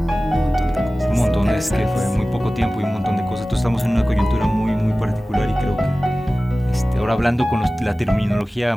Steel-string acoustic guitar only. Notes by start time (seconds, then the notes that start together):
Already playing: E2
0.11 G#3
0.35 E3 D#4
0.58 G#4
0.79 B2 D#4
1.03 G#4
1.26 E3
1.49 D#4
1.70 B2 F#3 B3 C#4 F#4
1.94 B3
2.17 F#3 C#4
2.40 F#4
2.63 F#2 C#4
2.86 F#4
3.08 F#3
3.31 C#4
3.54 B2
3.77 G#3
3.99 E3 D#4
4.22 G#4
4.45 A2
4.67 G#3
4.90 A2
5.12 G#2
5.34 F#2 F#3 B3 C#4 F#4
5.60 B3
5.82 F#3 C#4
6.05 F#4
6.28 B2
6.50 B3
6.73 F#3 C#4
6.96 F#4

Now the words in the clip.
un montón de cosas. Un montón, es que fue muy poco tiempo y un montón de cosas. Entonces estamos en una coyuntura muy, muy particular y creo que este, ahora hablando con la terminología